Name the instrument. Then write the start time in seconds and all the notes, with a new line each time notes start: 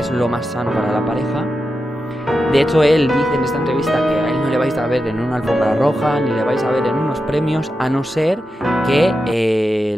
grand piano
Already playing: F#2 E3 G#3 A3 C#4 C#5
0.66 B2 G3 A3 D4
0.71 D#4
2.27 E2 D#3 G#3 A#3 F#4 A#4
3.09 B3 B4
3.58 E3 B3 G#4
3.87 D#4 D#5
5.43 A2 A#2 G3
5.47 C#4 C#5
6.02 A3 A4
6.30 B4
6.42 A4
6.57 G4
6.67 A4
6.77 G3 A3
8.61 D2 B2 F#3 B4
8.66 B3 E4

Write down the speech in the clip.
es lo más sano para la pareja. De hecho, él dice en esta entrevista que a él no le vais a ver en una alfombra roja, ni le vais a ver en unos premios, a no ser que eh,